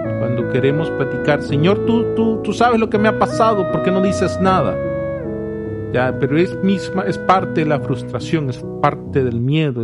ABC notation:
X:1
M:4/4
L:1/8
Q:1/4=77
K:Bmix
V:1 name="Clarinet"
c B3 A3 z | B d3 c2 A2 | B6- B z |]
V:2 name="Grand piano" clef=bass
A,,, E, [CF] E,, A,,, E, [CF] E,, | B,,, D, [B,F] F,, C,, E, [G,E] G,, | B,,, E, [G,E] B,, B,,, D, [F,F] F,, |]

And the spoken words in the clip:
Cuando queremos platicar, Señor, tú, tú, tú sabes lo que me ha pasado, ¿por qué no dices nada? Ya, pero es misma, es parte de la frustración, es parte del miedo,